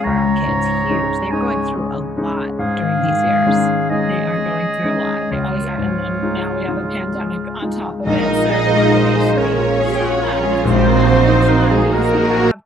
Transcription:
0.00 2.61 C#3 medium
0.00 0.26 G#3 soft
0.00 0.47 C#4 soft
0.00 0.89 G#4 soft
0.00 1.10 C#5 soft
0.00 1.29 C#5 medium
0.04 2.55 C#2 medium
0.04 1.33 A#5 medium
0.27 3.00 G#3 soft
0.47 1.15 G#2 soft
0.47 2.35 C#4 soft
0.69 2.14 D#4 soft
0.89 1.28 G#3 soft
0.89 1.28 C#4 soft
0.89 1.28 D#4 soft
0.89 3.66 G#4 soft
1.11 1.52 C#5 soft
1.31 1.70 G#3 soft
1.31 1.70 C#4 soft
1.31 1.70 D#4 soft
1.31 1.72 C#5 medium
1.31 1.73 D#5 medium
1.31 1.73 G#5 medium
1.53 1.93 C#5 soft
1.74 2.16 G#3 soft
1.74 5.64 D#5 soft
1.94 5.84 C#5 soft
2.15 2.55 G#3 soft
2.15 2.55 C#4 soft
2.15 3.44 D#4 soft
2.15 2.55 D#4 soft
2.36 3.22 C#4 soft
2.58 5.35 G#2 medium
2.58 5.27 G#2 medium
2.58 3.86 G#4 medium
2.58 3.91 F5 medium
2.80 5.35 D#3 soft
3.02 3.73 D#3 soft
3.02 5.06 G#3 soft
3.23 7.13 C#4 soft
3.45 3.87 G#3 soft
3.45 3.86 C#4 soft
3.45 5.99 D#4 soft
3.45 3.87 D#4 soft
3.67 4.12 G#4 soft
3.90 4.33 G#3 soft
3.90 4.33 C#4 soft
3.90 4.33 D#4 soft
3.90 5.28 G#4 medium
3.90 5.32 D#5 medium
4.13 4.58 G#4 soft
4.38 4.82 G#3 soft
4.59 6.44 G#4 soft
4.84 5.27 G#3 soft
4.84 5.28 C#4 soft
4.84 5.28 D#4 soft
5.07 5.76 G#3 soft
5.30 8.03 C#2 soft
5.30 8.10 C#3 medium
5.30 7.58 F4 medium
5.30 7.61 C#5 medium
5.77 6.51 G#2 soft
5.77 7.83 G#3 soft
6.00 7.60 D#4 soft
6.22 6.64 G#3 soft
6.22 6.65 D#4 soft
6.22 8.71 F4 soft
6.22 6.65 F4 soft
6.45 6.89 G#4 soft
6.68 7.10 G#3 soft
6.68 7.11 D#4 soft
6.68 7.10 F4 soft
6.68 7.13 D#5 soft
6.91 7.36 G#4 soft
7.14 7.60 G#3 soft
7.14 8.10 D#5 soft
7.38 9.15 G#4 soft
7.61 8.03 G#3 soft
7.61 8.10 D#4 soft
7.61 8.03 D#4 soft
7.61 8.03 F4 soft
7.84 8.49 G#3 soft
8.05 9.22 A#1 medium
8.05 10.62 A#1 medium
8.05 10.64 A#2 medium
8.05 9.34 D#4 medium
8.05 10.61 G#4 medium
8.05 8.47 A#4 medium
8.05 9.38 D#5 loud
8.05 9.34 D#5 medium
8.05 9.39 D#5 medium
8.05 9.34 D#5 medium
8.05 11.88 F5 medium
8.27 10.69 F3 soft
8.27 8.63 A#4 soft
8.49 8.85 G#4 soft
8.49 8.95 G#4 medium
8.71 9.07 F4 soft
8.71 10.22 F4 soft
8.94 9.29 A#4 medium
8.94 9.38 C5 medium
9.15 9.37 G#4 soft
9.15 9.58 G#4 medium
9.37 10.51 A#1 medium
9.37 10.66 C#4 medium
9.37 9.72 A#4 medium
9.37 9.81 A#4 medium
9.37 10.65 C#5 medium
9.37 10.66 C#5 medium
9.58 9.93 F4 soft
9.58 10.01 G#4 soft
9.80 10.14 G#4 medium
9.80 10.23 G#4 medium
9.80 10.70 F5 medium
10.00 10.35 F4 medium
10.00 10.69 G#4 medium
10.23 10.69 F4 medium
10.23 10.65 F4 medium
10.23 10.57 A#4 soft
10.44 10.69 G#3 soft
10.44 10.66 G#4 medium
10.65 12.52 A#1 medium
10.65 11.77 A#1 medium
10.65 12.52 A#2 medium
10.65 11.69 C4 loud
10.65 11.93 D#4 medium
10.65 12.52 F#4 medium
10.65 11.73 C5 loud
10.65 11.73 C5 medium
10.65 11.70 C5 medium
10.65 11.72 C5 medium
10.86 12.52 A#3 soft
10.86 11.20 A#4 medium
11.06 12.52 F#3 medium
11.06 11.41 F#4 medium
11.28 11.63 D#4 medium
11.28 12.52 D#4 medium
11.48 11.83 A#4 medium
11.69 11.93 G#3 medium
11.69 12.13 F#4 medium
11.69 11.92 G#4 soft
11.69 11.93 G#4 medium
11.69 11.94 G#4 medium
11.69 11.93 G#4 medium
11.92 12.52 A#1 medium
11.92 12.52 A#3 loud
11.92 12.52 F#4 medium
11.92 12.52 A#4 medium
11.92 12.52 A#4 loud
11.92 12.27 A#4 medium
11.92 12.52 A#4 medium
11.92 12.52 A#4 loud
11.92 12.52 D#5 medium
11.92 12.34 D#5 medium
12.14 12.48 D#4 medium
12.14 12.52 F#4 medium
12.35 12.52 F#4 medium
12.35 12.52 D#5 medium

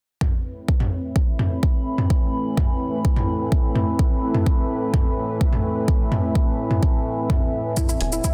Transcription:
0.21 8.34 A2 medium
0.21 8.34 E3 medium
0.21 7.73 A3 medium
0.21 7.77 C4 medium
0.21 8.34 E4 medium
0.21 7.73 B4 medium
0.21 kick loud
0.21 mid tom medium
0.46 8.34 E5 medium
0.68 kick loud
0.80 mid tom medium
0.86 7.77 A4 medium
1.05 5.37 B5 medium
1.16 kick loud
1.39 mid tom medium
1.63 kick loud
1.98 mid tom medium
2.10 kick loud
2.57 kick loud
2.57 mid tom medium
3.05 kick loud
3.16 mid tom medium
3.52 kick loud
3.75 mid tom medium
3.99 kick loud
4.35 mid tom medium
4.46 kick loud
4.94 kick loud
4.94 mid tom medium
5.41 kick loud
5.53 mid tom medium
5.88 kick loud
6.12 mid tom medium
6.35 kick loud
6.71 mid tom medium
6.83 kick loud
7.30 kick loud
7.30 mid tom medium
7.77 8.34 E3 medium
7.77 8.34 B3 medium
7.77 7.83 E4 medium
7.77 kick loud
7.77 mid tom medium
7.77 shaker medium
7.89 7.94 E4 medium
7.89 shaker soft
8.01 8.21 E1 loud
8.01 8.06 G#5 medium
8.01 open hi-hat loud
8.13 8.18 E4 medium
8.13 shaker medium
8.24 8.30 E4 medium
8.24 8.34 G#4 medium
8.24 kick loud
8.24 shaker medium

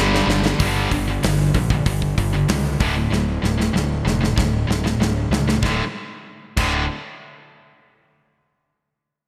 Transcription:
0.00 0.21 G1 medium
0.00 0.26 G2 loud
0.00 0.26 D3 loud
0.00 0.26 G3 loud
0.15 snare medium
0.27 0.53 G1 medium
0.27 0.44 G2 medium
0.27 0.44 D3 medium
0.27 snare loud
0.45 0.59 G2 medium
0.45 0.59 D3 medium
0.45 snare medium
0.60 0.86 G1 loud
0.60 0.89 G2 medium
0.60 0.89 D3 medium
0.60 0.90 G3 medium
0.60 kick loud
0.60 open hi-hat medium
0.91 1.18 G1 medium
0.91 1.08 G2 medium
0.91 1.08 D3 medium
0.91 kick medium
0.91 open hi-hat medium
1.09 1.24 G2 medium
1.09 1.23 D3 medium
1.23 1.50 G1 medium
1.23 1.52 G2 medium
1.23 1.51 D3 medium
1.23 snare loud
1.23 open hi-hat medium
1.54 1.81 A#1 medium
1.54 1.69 G2 medium
1.54 1.69 D3 medium
1.54 kick medium
1.54 open hi-hat soft
1.70 1.85 G2 medium
1.70 1.85 D3 medium
1.70 kick medium
1.86 2.12 G1 medium
1.86 2.14 G2 medium
1.86 2.14 D3 medium
1.86 kick loud
1.86 open hi-hat medium
2.02 kick medium
2.18 2.44 G1 medium
2.18 2.33 G2 medium
2.18 2.33 D3 medium
2.18 kick medium
2.18 open hi-hat medium
2.34 2.47 G2 medium
2.34 2.48 D3 medium
2.48 2.75 C#2 medium
2.48 2.76 G2 medium
2.48 2.77 D3 medium
2.48 snare loud
2.48 open hi-hat medium
2.80 3.06 D1 medium
2.80 2.94 D2 medium
2.80 2.94 A2 medium
2.80 2.94 D3 medium
2.80 kick loud
2.80 open hi-hat soft
2.97 3.11 D2 medium
2.97 3.11 A2 medium
3.11 3.37 D1 loud
3.11 3.40 D2 medium
3.11 3.40 A2 medium
3.11 snare medium
3.43 3.69 D1 medium
3.43 3.58 D2 medium
3.43 3.58 A2 medium
3.43 snare medium
3.59 3.72 D2 medium
3.59 3.73 A2 medium
3.59 snare medium
3.73 4.00 D1 medium
3.73 4.02 D2 medium
3.73 4.02 A2 medium
3.73 snare medium
4.05 4.32 F1 medium
4.05 4.20 D2 medium
4.05 4.20 A2 medium
4.05 snare medium
4.21 4.36 D2 medium
4.21 4.37 A2 medium
4.21 snare medium
4.37 4.64 D1 medium
4.37 4.66 D2 medium
4.37 4.66 A2 medium
4.37 kick loud
4.37 snare medium
4.68 4.95 D1 medium
4.68 4.85 D2 medium
4.68 4.84 A2 medium
4.68 snare medium
4.85 5.00 D2 medium
4.85 4.99 A2 medium
4.85 snare medium
4.99 5.26 D1 medium
4.99 5.29 D2 medium
4.99 5.29 A2 medium
4.99 snare medium
5.31 5.58 C#2 medium
5.31 5.47 D2 medium
5.31 5.47 A2 medium
5.31 snare loud
5.48 5.62 D2 medium
5.48 5.63 A2 medium
5.48 snare medium
5.63 5.81 D1 loud
5.63 5.82 D2 medium
5.63 5.83 A2 medium
5.63 5.83 D3 medium
5.63 kick loud
5.63 snare medium
6.57 6.87 D1 medium
6.57 6.83 D2 medium
6.57 6.83 A2 medium
6.57 6.84 D3 medium
6.57 kick medium
6.57 crash medium

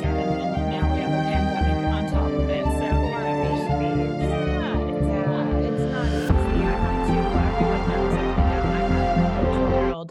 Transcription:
0.00 0.19 D#2 medium
0.00 0.50 D#3 soft
0.00 2.09 G3 soft
0.00 2.13 C4 medium
0.00 2.08 G4 medium
0.00 2.09 D#5 medium
0.00 0.55 F5 medium
0.30 0.45 D#2 medium
0.55 0.72 D#2 medium
0.55 1.02 D#3 soft
0.55 2.12 G5 medium
0.82 0.98 D#2 medium
1.07 1.23 D#3 medium
1.07 1.54 D#3 soft
1.34 1.50 D#2 medium
1.60 1.76 D#2 medium
1.60 2.06 D#3 soft
1.87 2.02 D#2 medium
2.12 2.29 D2 medium
2.12 2.58 D3 soft
2.12 6.30 F3 medium
2.12 6.30 A3 medium
2.12 6.29 A4 medium
2.12 2.64 D5 medium
2.12 6.28 F5 medium
2.38 2.54 D2 medium
2.64 2.80 D2 medium
2.64 3.10 D3 soft
2.64 3.03 A5 medium
2.91 3.07 D2 medium
3.04 3.17 A#5 medium
3.17 3.63 D3 medium
3.17 3.33 D3 soft
3.17 3.69 A5 medium
3.43 3.58 D2 medium
3.68 3.85 D2 medium
3.68 4.14 D3 soft
3.68 4.21 F5 medium
3.95 4.10 D2 medium
4.20 4.37 D2 medium
4.20 4.67 D3 soft
4.20 4.73 D#5 medium
4.20 reverse cymbal soft
4.47 4.62 D2 medium
4.73 4.89 D2 soft
4.73 5.19 D3 soft
4.73 6.04 D5 soft
5.00 5.15 D2 medium
5.25 5.71 D3 soft
5.25 5.42 D3 soft
5.52 5.67 D2 soft
5.78 5.93 D2 medium
5.78 6.24 D3 soft
6.03 6.19 D2 medium
6.29 9.95 F1 medium
6.29 6.37 F2 soft
6.29 6.45 F2 medium
6.29 9.95 G3 medium
6.29 6.54 G3 soft
6.29 6.54 C4 soft
6.29 9.95 C4 medium
6.29 9.95 G4 medium
6.29 6.55 G4 soft
6.29 6.54 A4 soft
6.29 9.95 F5 medium
6.29 7.04 A5 medium
6.29 taiko medium
6.29 impact soft
6.55 6.63 F2 soft
6.55 6.71 F3 soft
6.55 6.81 G3 soft
6.55 6.81 C4 soft
6.55 6.81 G4 soft
6.55 6.81 A4 soft
6.82 6.90 F2 soft
6.82 6.98 F2 medium
6.82 7.08 G3 soft
6.82 7.08 C4 soft
6.82 7.06 G4 soft
6.82 7.06 A4 soft
7.07 7.16 F2 soft
7.07 7.24 F3 medium
7.07 7.34 G3 soft
7.07 7.34 C4 soft
7.07 7.32 G4 soft
7.07 7.32 A4 soft
7.07 7.33 G5 medium
7.33 7.42 F2 soft
7.33 7.50 F2 medium
7.33 7.59 G3 soft
7.33 7.59 C4 soft
7.33 7.59 G4 soft
7.33 7.59 A4 soft
7.33 8.12 F5 medium
7.33 taiko medium
7.60 7.68 F2 soft
7.60 7.76 F3 medium
7.60 7.85 G3 soft
7.60 7.85 C4 soft
7.60 7.85 G4 soft
7.60 7.85 A4 soft
7.86 7.94 F2 soft
7.86 8.02 F2 medium
7.86 8.11 G3 soft
7.86 8.11 C4 soft
7.86 8.11 G4 soft
7.86 8.11 A4 soft
8.12 8.20 F2 soft
8.12 8.28 F2 medium
8.12 8.37 G3 soft
8.12 8.37 C4 soft
8.12 8.36 G4 soft
8.12 8.37 A4 soft
8.12 8.38 D#5 medium
8.37 8.53 F2 medium
8.37 8.46 F2 soft
8.37 8.63 G3 soft
8.37 8.63 C4 soft
8.37 8.63 G4 soft
8.37 8.63 A4 soft
8.37 9.40 F5 medium
8.37 taiko medium
8.63 8.71 F2 soft
8.63 8.80 F3 soft
8.63 8.90 G3 soft
8.63 8.90 C4 soft
8.63 8.89 G4 soft
8.63 8.89 A4 soft
8.89 8.97 F2 soft
8.89 9.06 F2 medium
8.89 9.16 G3 soft
8.89 9.16 C4 soft
8.89 9.15 G4 soft
8.89 9.15 A4 soft
9.16 9.24 F2 soft
9.16 9.32 F3 medium
9.16 9.41 G3 soft
9.16 9.41 C4 soft
9.16 9.41 G4 soft
9.16 9.41 A4 soft
9.42 9.50 F2 medium
9.42 9.58 F2 medium
9.42 9.67 G3 soft
9.42 9.67 C4 soft
9.42 9.67 G4 soft
9.42 9.67 A4 soft
9.42 9.95 C5 medium
9.42 taiko medium
9.68 9.76 F2 medium
9.68 9.84 F3 medium
9.68 9.94 G3 soft
9.68 9.94 C4 soft
9.68 9.93 G4 soft
9.68 9.93 A4 soft

